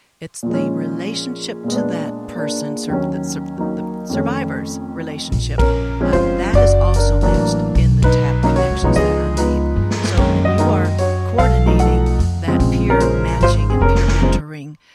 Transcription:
0.43 1.63 A#2 soft
0.43 1.68 F3 soft
0.50 1.67 G#3 soft
0.50 1.72 C#4 soft
1.64 2.88 A#2 soft
1.64 2.90 G#3 soft
1.72 2.92 B3 soft
1.72 2.37 D4 soft
2.35 2.90 A#3 soft
2.35 2.91 D4 soft
2.88 4.10 D#2 soft
2.88 4.09 D#3 soft
2.88 3.56 F#3 soft
2.93 4.13 C#4 soft
3.58 4.11 F#3 soft
3.58 4.12 A#3 soft
3.58 4.13 D#4 soft
4.10 5.32 F2 soft
4.10 5.33 D#3 soft
4.10 5.33 A3 soft
4.14 5.34 C#4 soft
5.32 6.09 A#1 medium
5.32 kick soft
5.32 open hi-hat soft
5.58 5.98 C#4 soft
5.58 5.97 A#4 medium
5.58 kick medium
5.58 ride medium
6.00 6.51 F3 soft
6.00 6.52 G#3 soft
6.00 6.52 C4 soft
6.00 6.52 C#4 medium
6.12 6.50 G1 medium
6.12 6.52 F4 medium
6.12 6.51 C5 medium
6.12 open hi-hat soft
6.53 7.30 F#1 medium
6.53 6.93 F#4 medium
6.53 6.92 D5 medium
6.53 kick soft
6.53 open hi-hat soft
6.94 7.59 A#4 medium
6.94 closed hi-hat soft
6.98 7.22 D4 soft
7.21 7.73 E3 medium
7.21 7.73 F#3 medium
7.21 7.73 A#3 medium
7.21 7.74 D4 medium
7.21 open hi-hat soft
7.34 7.72 A1 medium
7.34 open hi-hat soft
7.75 8.65 B1 medium
7.75 kick soft
7.75 open hi-hat soft
8.02 8.41 D#4 medium
8.02 8.41 B4 medium
8.02 kick medium
8.02 ride medium
8.43 8.55 F#3 medium
8.43 8.55 A#3 medium
8.43 8.55 C#4 medium
8.43 8.55 D#4 medium
8.43 open hi-hat soft
8.56 8.95 F#4 medium
8.56 8.98 C#5 medium
8.56 open hi-hat soft
8.69 8.82 C#2 medium
8.82 8.95 B1 medium
8.82 9.35 F3 medium
8.82 9.35 G#3 medium
8.82 9.35 B3 medium
8.82 9.35 D#4 medium
8.96 9.73 C#2 medium
8.96 9.35 G#4 medium
8.96 9.38 D#5 medium
8.96 kick soft
8.96 open hi-hat soft
9.37 10.00 F3 medium
9.37 10.00 G#3 soft
9.37 10.00 B3 soft
9.37 10.00 D#4 medium
9.37 10.01 B4 medium
9.37 closed hi-hat soft
9.76 10.14 G2 medium
9.90 snare soft
10.04 snare medium
10.17 11.35 F#2 medium
10.17 10.42 D#3 medium
10.17 10.42 G#3 soft
10.17 10.42 A#3 soft
10.17 10.43 C#4 medium
10.17 kick medium
10.17 ride medium
10.45 10.96 F#4 medium
10.45 10.95 D#5 medium
10.58 10.83 D#3 soft
10.58 10.83 G#3 soft
10.58 10.83 A#3 soft
10.58 10.83 D#4 medium
10.58 closed hi-hat soft
10.85 open hi-hat soft
10.98 11.37 F#4 medium
10.98 11.40 C#5 medium
10.98 open hi-hat soft
11.38 12.15 B1 medium
11.38 11.77 A4 medium
11.38 11.80 F5 medium
11.38 kick soft
11.38 open hi-hat soft
11.66 12.17 F3 medium
11.66 12.17 F#3 medium
11.66 12.17 A3 medium
11.66 12.18 D#4 medium
11.79 12.18 A4 medium
11.79 12.17 F#5 medium
11.79 closed hi-hat soft
12.06 open hi-hat soft
12.19 12.57 F2 medium
12.19 open hi-hat soft
12.48 12.98 C#3 medium
12.48 12.98 F3 medium
12.48 12.98 G#3 medium
12.48 12.99 C4 medium
12.60 13.36 A#1 medium
12.60 kick soft
12.60 open hi-hat soft
12.90 13.39 C#4 medium
12.90 13.38 A#4 medium
13.00 13.62 C#3 soft
13.00 13.63 F3 soft
13.00 13.63 G#3 soft
13.00 13.41 C5 medium
13.00 closed hi-hat soft
13.27 open hi-hat soft
13.41 13.78 G#1 medium
13.41 13.50 F4 medium
13.41 13.49 C5 loud
13.41 open hi-hat soft
13.70 13.82 C4 medium
13.70 13.82 G#4 medium
13.81 14.41 F1 medium
13.81 14.41 C#4 medium
13.81 14.41 A#4 medium
13.95 snare soft
14.08 snare medium
14.21 14.41 C#3 soft
14.21 14.41 F3 soft
14.21 14.41 G#3 soft
14.21 14.41 C5 soft
14.21 high tom soft
14.35 high tom medium

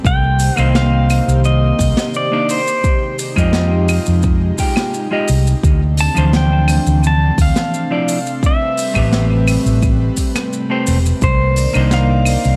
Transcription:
0.03 0.49 C2 loud
0.03 2.81 C3 medium
0.03 2.81 D#3 medium
0.03 2.81 A#3 medium
0.03 5.59 G4 medium
0.03 2.80 C5 medium
0.03 0.60 G5 loud
0.03 kick loud
0.03 shaker soft
0.39 open hi-hat loud
0.39 shaker medium
0.56 1.19 C2 loud
0.56 2.27 A#3 medium
0.56 2.28 C4 medium
0.56 2.28 D#4 medium
0.56 2.29 C5 medium
0.56 0.76 F5 loud
0.56 claves medium
0.56 shaker medium
0.75 1.41 F5 loud
0.75 snare medium
0.75 shaker soft
1.10 open hi-hat loud
1.10 claves medium
1.10 shaker medium
1.28 1.71 C2 medium
1.28 shaker medium
1.44 2.16 D#5 loud
1.44 shaker soft
1.79 1.92 C2 medium
1.79 kick loud
1.79 open hi-hat medium
1.79 shaker medium
1.97 snare medium
1.97 shaker medium
2.14 2.51 D5 medium
2.14 shaker medium
2.32 2.59 A#3 medium
2.32 2.60 D4 medium
2.32 2.60 D#4 medium
2.32 2.60 D5 medium
2.49 3.16 C5 medium
2.49 open hi-hat medium
2.49 shaker medium
2.68 shaker medium
2.83 12.56 C3 medium
2.83 5.60 G#3 medium
2.83 5.60 D#4 medium
2.83 kick loud
2.83 shaker soft
3.19 open hi-hat medium
3.19 shaker loud
3.36 3.98 F2 medium
3.36 4.55 G#3 medium
3.36 4.55 F4 medium
3.36 4.56 G4 medium
3.36 4.56 D#5 medium
3.36 kick medium
3.36 claves medium
3.36 shaker medium
3.53 snare medium
3.53 shaker soft
3.88 open hi-hat loud
3.88 claves medium
3.88 shaker medium
4.06 4.51 F2 medium
4.06 shaker medium
4.22 kick loud
4.22 shaker medium
4.58 5.07 G#3 medium
4.58 5.07 F4 medium
4.58 5.08 G4 medium
4.58 5.08 G5 medium
4.58 kick medium
4.58 open hi-hat medium
4.58 shaker medium
4.76 snare medium
4.76 claves medium
4.76 shaker medium
4.94 shaker soft
5.11 5.28 G#3 medium
5.11 5.28 F4 medium
5.11 5.28 G4 medium
5.11 5.29 D#5 medium
5.28 5.53 C2 medium
5.28 open hi-hat loud
5.28 shaker medium
5.47 shaker medium
5.63 6.07 D2 loud
5.63 11.18 A3 medium
5.63 11.17 C4 loud
5.63 8.40 D4 medium
5.63 kick loud
5.63 shaker soft
5.97 6.32 A5 loud
5.97 open hi-hat loud
5.97 shaker medium
6.15 6.77 D2 medium
6.15 7.87 E3 medium
6.15 7.86 F3 medium
6.15 7.86 D4 medium
6.15 7.87 C5 loud
6.15 claves medium
6.15 shaker medium
6.33 7.06 G5 medium
6.33 snare medium
6.33 shaker soft
6.68 open hi-hat loud
6.68 claves medium
6.68 shaker loud
6.86 7.30 D2 medium
6.86 shaker medium
7.04 7.37 A5 loud
7.04 shaker medium
7.38 7.50 D2 medium
7.38 8.46 F5 loud
7.38 kick loud
7.38 open hi-hat medium
7.38 shaker medium
7.56 snare medium
7.56 shaker medium
7.74 shaker medium
7.91 8.18 F3 medium
7.91 8.18 D4 medium
7.91 8.18 E4 medium
7.91 8.19 D5 medium
8.08 open hi-hat loud
8.08 shaker loud
8.27 shaker medium
8.43 11.19 G3 medium
8.43 11.19 B4 medium
8.43 9.80 E5 medium
8.43 kick loud
8.43 shaker soft
8.77 open hi-hat loud
8.77 shaker medium
8.94 9.56 A1 loud
8.94 10.65 A3 medium
8.94 10.65 C4 medium
8.94 10.66 G4 medium
8.94 10.66 B4 loud
8.94 kick medium
8.94 claves medium
8.94 shaker medium
9.12 snare medium
9.12 shaker soft
9.48 open hi-hat loud
9.48 claves medium
9.48 shaker medium
9.66 10.09 A1 medium
9.66 shaker medium
9.83 kick medium
9.83 shaker soft
10.17 kick medium
10.17 open hi-hat loud
10.17 shaker medium
10.35 snare medium
10.35 claves medium
10.35 shaker medium
10.53 shaker medium
10.70 10.97 A3 medium
10.70 10.97 C4 medium
10.70 10.97 G4 medium
10.70 10.98 C5 loud
10.87 11.11 E1 medium
10.87 open hi-hat medium
10.87 shaker medium
11.06 shaker medium
11.21 11.66 C2 loud
11.21 12.56 D#3 medium
11.21 12.56 A#3 medium
11.21 12.56 A#4 medium
11.21 11.94 C5 medium
11.21 12.56 D5 medium
11.21 kick loud
11.21 shaker medium
11.56 open hi-hat loud
11.56 shaker medium
11.73 12.35 C2 loud
11.73 12.56 A#3 medium
11.73 12.56 D4 medium
11.73 12.56 D#4 medium
11.73 12.56 C5 loud
11.73 claves medium
11.73 shaker medium
11.91 12.56 F5 loud
11.91 snare medium
11.91 shaker soft
12.25 open hi-hat loud
12.25 claves medium
12.25 shaker loud
12.44 12.56 C2 medium
12.44 shaker medium

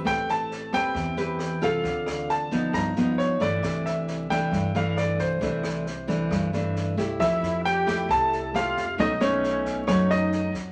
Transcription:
0.00 0.69 C4 soft
0.00 0.69 G4 medium
0.00 0.69 B4 medium
0.05 0.15 A1 medium
0.05 0.92 A3 medium
0.05 0.29 G5 medium
0.05 kick medium
0.05 cross-stick medium
0.05 snare soft
0.27 0.90 A1 medium
0.27 0.75 A5 medium
0.27 snare soft
0.51 snare soft
0.72 1.14 C4 medium
0.72 1.14 G4 medium
0.72 1.14 B4 medium
0.72 1.65 G5 medium
0.72 kick soft
0.72 cross-stick medium
0.72 snare soft
0.94 1.57 E2 medium
0.94 1.82 E3 medium
0.94 kick medium
0.94 snare soft
1.17 1.58 C4 medium
1.17 1.58 G4 medium
1.17 1.58 B4 medium
1.17 snare soft
1.39 cross-stick soft
1.39 snare soft
1.61 1.82 C2 medium
1.61 2.47 C4 medium
1.61 2.47 F4 medium
1.61 2.48 A4 medium
1.61 2.32 F5 medium
1.61 kick soft
1.61 snare soft
1.83 1.94 D2 medium
1.83 2.71 D3 medium
1.83 kick medium
1.83 snare soft
2.06 2.69 D2 medium
2.06 cross-stick medium
2.06 snare soft
2.29 2.75 A5 medium
2.29 snare soft
2.51 2.92 F3 medium
2.51 2.92 B3 medium
2.51 2.93 D#4 medium
2.51 kick soft
2.51 snare soft
2.73 3.36 G1 loud
2.73 3.61 G2 soft
2.73 3.20 A#5 medium
2.73 kick medium
2.73 cross-stick medium
2.73 snare soft
2.96 3.37 F3 medium
2.96 3.37 B3 medium
2.96 3.38 D#4 medium
2.96 snare soft
3.18 3.41 C#5 medium
3.18 snare soft
3.40 3.61 G1 medium
3.40 4.26 E3 medium
3.40 4.26 A3 medium
3.40 4.27 D4 medium
3.40 3.87 D5 medium
3.40 kick soft
3.40 snare soft
3.62 3.73 C2 medium
3.62 4.50 C3 medium
3.62 kick medium
3.62 cross-stick medium
3.62 snare soft
3.84 4.47 C2 medium
3.84 4.31 E5 medium
3.84 snare soft
4.07 snare soft
4.30 4.71 E3 medium
4.30 4.71 A3 medium
4.30 4.71 D4 medium
4.30 4.76 G5 medium
4.30 kick soft
4.30 cross-stick medium
4.30 snare soft
4.51 5.39 G2 soft
4.51 5.15 G2 medium
4.51 kick medium
4.51 snare soft
4.75 5.38 E3 medium
4.75 5.38 A3 medium
4.75 5.38 D4 medium
4.75 4.98 F5 medium
4.75 snare soft
4.97 5.20 D5 medium
4.97 cross-stick medium
4.97 snare soft
5.18 5.39 C2 medium
5.18 6.72 C5 medium
5.18 kick soft
5.18 snare soft
5.41 5.51 C2 medium
5.41 6.28 C3 medium
5.41 5.85 E3 medium
5.41 5.86 A3 medium
5.41 5.86 D4 medium
5.41 kick medium
5.41 snare soft
5.63 6.26 C2 medium
5.63 cross-stick medium
5.63 snare soft
5.86 snare soft
6.08 6.49 E3 medium
6.08 6.49 A3 medium
6.08 6.49 D4 medium
6.08 kick soft
6.08 snare soft
6.30 6.93 G2 loud
6.30 7.18 G2 medium
6.30 kick medium
6.30 cross-stick medium
6.30 snare soft
6.53 6.94 E3 medium
6.53 6.95 A3 medium
6.53 6.94 D4 medium
6.53 snare soft
6.76 snare soft
6.97 7.18 C2 medium
6.97 7.63 A3 medium
6.97 7.63 E4 medium
6.97 7.63 G4 medium
6.97 kick soft
6.97 snare soft
7.17 7.41 F2 loud
7.17 8.07 F3 medium
7.17 7.60 E4 medium
7.17 7.66 E5 medium
7.17 kick medium
7.17 cross-stick medium
7.17 snare soft
7.42 8.05 F2 medium
7.42 snare soft
7.63 8.05 G4 medium
7.63 8.11 G5 loud
7.63 snare soft
7.86 8.50 A3 medium
7.86 8.50 E4 medium
7.86 8.50 G4 medium
7.86 kick soft
7.86 cross-stick medium
7.86 snare soft
8.08 8.72 C2 loud
8.08 8.96 C3 medium
8.08 8.50 A4 medium
8.08 8.56 A5 medium
8.08 kick medium
8.08 snare soft
8.32 snare soft
8.54 8.84 A3 medium
8.54 8.95 F4 medium
8.54 8.84 G4 medium
8.54 8.96 F5 medium
8.54 cross-stick medium
8.54 snare soft
8.76 8.97 F2 medium
8.76 kick soft
8.76 snare soft
8.97 9.19 B1 medium
8.97 9.85 B2 medium
8.97 9.12 A3 medium
8.97 9.12 C#4 medium
8.97 9.19 D#4 medium
8.97 9.12 D#4 medium
8.97 9.22 D#5 medium
8.97 kick medium
8.97 snare soft
9.19 9.83 B1 medium
9.19 9.84 A3 medium
9.19 9.83 C#4 medium
9.19 9.84 C#4 medium
9.19 9.84 D#4 medium
9.19 9.86 C#5 medium
9.19 cross-stick medium
9.19 snare soft
9.43 snare soft
9.65 kick soft
9.65 snare soft
9.86 10.50 F#2 loud
9.86 10.72 F#3 medium
9.86 10.47 A3 soft
9.86 10.08 C#4 medium
9.86 10.47 C#4 medium
9.86 10.48 D#4 medium
9.86 10.10 C#5 medium
9.86 kick medium
9.86 cross-stick medium
9.86 snare soft
10.08 10.50 D#4 medium
10.08 10.52 D#5 medium
10.08 snare soft
10.32 snare soft
10.54 10.72 F2 medium
10.54 kick soft
10.54 snare soft

